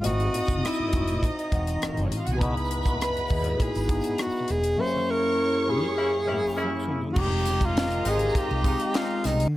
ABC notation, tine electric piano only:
X:1
M:4/4
L:1/16
Q:1/4=101
K:Fm
V:1 name="Tine electric piano"
[CE_F_G]4 z2 [CEFG]3 z [_F,CEG]4 z2 | [_CE_FA]2 z [CEF_G]2 z [CEFA]3 z [CEFA]4 z2 | [_G,,B,D_F=GA]4 z2 [_G,,B,DF=GA]3 z [_G,,B,DFA]4 z2 | [A,CEG]2 z [A,CEB]2 z [A,CEG]3 z [A,CEFG]4 z2 |]